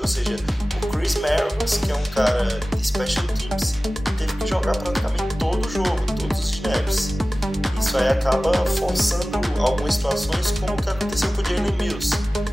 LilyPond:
<<
  \new Staff \with { instrumentName = "Synth arpeggio sound" } { \clef bass \time 4/4 \key c \dorian \tempo 4 = 134 aes16 r16 aes16 r8 aes16 r16 aes16 r8 aes'16 r16 aes'16 r16 bes16 aes16 | g16 r8 a16 r16 g16 r8 a16 r16 g16 r8 a16 r16 g16 | r8 a16 r16 g16 r8 a16 r16 g16 r8 a16 r16 g16 r16 | r16 a16 r16 g16 r8 a16 r16 g16 r8 a16 r16 g16 r8 |
a16 r16 g16 r8 a16 r16 g16 r8 g16 r16 g16 g16 g'16 fis16 | aes16 r8 aes16 r16 aes16 r8 aes16 r16 aes16 r8 aes16 r16 aes16 | r8 aes16 r16 aes16 r8 aes16 r16 aes16 r8 aes16 r16 aes16 r16 | }
  \new Staff \with { instrumentName = "Ambient pad" } { \clef bass \time 4/4 \key c \dorian <g, d>1 | <g, d>1~ | <g, d>1~ | <g, d>1~ |
<g, d>1~ | <g, d>1~ | <g, d>1 | }
  \new Staff \with { instrumentName = "Sub bass" } { \clef bass \time 4/4 \key c \dorian r16 aes,,16 r16 aes,,16 r16 aes,,16 aes,,16 aes,,16 r16 aes,,16 r16 aes,,16 r16 aes,,16 aes,,16 aes,,16 | r16 g,,16 r16 g,,16 r16 g,,16 g,,16 g,,16 r16 g,,16 r16 g,,16 r16 g,,16 g,,16 g,,16 | r16 g,,16 r16 g,,16 r16 g,,16 g,,16 g,,16 r16 g,,16 r16 g,,16 r16 g,,16 g,,16 g,,16 | r16 g,,16 r16 g,,16 r16 g,,16 g,,16 g,,16 r16 g,,16 r16 g,,16 r16 g,,16 g,,16 g,,16 |
r16 g,,16 r16 g,,16 r16 g,,16 g,,16 g,,16 r16 g,,16 r16 g,,16 r16 g,,16 g,,16 g,,16 | r16 aes,,16 r16 aes,,16 r16 aes,,16 aes,,16 aes,,16 r16 aes,,16 r16 aes,,16 r16 aes,,16 aes,,16 aes,,16 | r16 aes,,16 r16 aes,,16 r16 aes,,16 aes,,16 aes,,16 r16 aes,,16 r16 aes,,16 r16 aes,,16 aes,,16 aes,,16 | }
  \new DrumStaff \with { instrumentName = "Drums" } \drummode { \time 4/4 <hh bd cymr>16 <hh sn>16 <hho cymr>16 hh16 <hh bd cymr sn>16 hh16 <hho cymr sn>16 <hh sn>16 <hh bd cymr>16 <hh cymr sn>16 <hho sn>16 <hh cymr>16 <hh cymr sn>16 <hh sn>16 <hho cymr sn>16 <hh cymr sn>16 | <cymc hh bd cymr>16 <hh ss>16 <hho cymr>16 hh16 <hc hh bd cymr ss sn>16 hh16 <hho cymr>16 <hh ss sn>16 <hh bd cymr>16 hh16 <hho cymr ss>16 <hh cymr>16 <hc hh bd cymr sn>16 <hh ss sn>16 <hho cymr>16 hh16 | <hh bd cymr ss>16 <hh sn>16 <hho cymr>16 <hh ss>16 <hc hh bd cymr sn>16 hh16 <hc hho cymr ss>16 <hh sn>16 <hh bd cymr>16 <hh ss>16 <hho cymr>16 <hh cymr>16 <hc hh bd cymr ss sn>16 hh16 <hho cymr sn>16 <hh cymr ss>16 | <hh bd cymr>16 hh16 <hho cymr ss>16 hh16 <hc hh bd cymr sn>16 <hh ss>16 <hho cymr>16 <hh sn>16 <hh bd cymr ss>16 hh16 <hho cymr>16 <hh cymr ss>16 <hc hh bd cymr sn>16 <hh sn>16 <hho cymr ss>16 hh16 |
<hh bd cymr>16 <hh ss sn>16 <hho cymr>16 hh16 <hc hh bd cymr ss sn>16 hh16 <hc hho cymr>16 <hh ss sn>16 <hh bd cymr>16 hh16 <hho cymr ss>16 <hh cymr>16 <hc hh bd cymr sn>16 <hh ss>16 <hho cymr>16 hh16 | <hh bd cymr>16 <hh ss>16 <hho cymr>16 hh16 <hc hh bd cymr ss sn>16 hh16 <hho cymr>16 <hh ss sn>16 <hh bd cymr>16 hh16 <hho cymr ss>16 <hh cymr>16 <hc hh bd cymr sn>16 <hh ss sn>16 <hho cymr>16 hh16 | <hh bd cymr ss>16 <hh sn>16 <hho cymr>16 <hh ss>16 <hc hh bd cymr sn>16 hh16 <hc hho cymr ss>16 <hh sn>16 <hh bd cymr>16 <hh ss>16 <hho cymr>16 <hh cymr>16 <hc hh bd cymr ss sn>16 hh16 <hho cymr sn>16 <hh cymr ss>16 | }
>>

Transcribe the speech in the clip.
Ou seja, o Chris Maragos, que é um cara de special teams, teve que jogar praticamente todo o jogo, todos os snaps. Isso aí acaba forçando algumas situações, como o que aconteceu com o Jalen Mills,